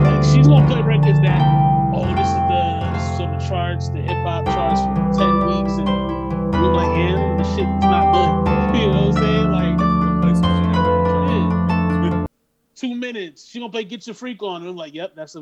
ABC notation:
X:1
M:3/4
L:1/8
Q:1/4=92
K:F
V:1 name="Harp"
d3 a g2 | g2 f3 [Aa] | [K:C] [Gg]2 [dd']2 [cc']2 | [Bb] [Aa]3 [Gg] [cc'] |
[Aa]2 [ee']2 [dd']2 | [cc'] [Bb]3 [Aa]2 |]
V:2 name="Harp" clef=bass
[D,,D,A,F]2 [B,,,D,B,F]2 [C,,C,B,E]2 | [F,,C,A,F]2 [F,,C,A,F]4 | [K:C] (3C,, G, E, (3E G, E (3G, E E, | (3E,, G, E, (3C G, C (3G, C E, |
(3D,, A, F, (3D A, D (3A, D F, | (3F,, A, F, (3D A, D (3A, D F, |]